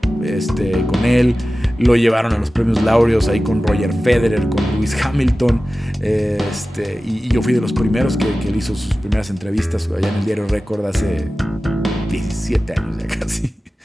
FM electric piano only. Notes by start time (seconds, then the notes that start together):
0.03 E3 G3 A3 D4 F#4
0.72 E3 G3 A3 D4 F#4
3.21 E3 G3 A3 D4 F#4
3.66 E3 F#3 A3 C#4 F#4
4.36 E3 F#3 A3 C#4 F#4
7.30 E3 G3 A3 D4 F#4
7.99 E3 G3 A3 D4 F#4
10.93 D3 F#3 A3 C#4 E4
11.64 D3 F#3 A3 C#4 E4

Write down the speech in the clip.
este, con él, lo llevaron a los premios Laureos ahí con Roger Federer, con Lewis Hamilton, este, y, yo fui de los primeros que, que él hizo sus primeras entrevistas allá en el diario Record hace 17 años ya casi.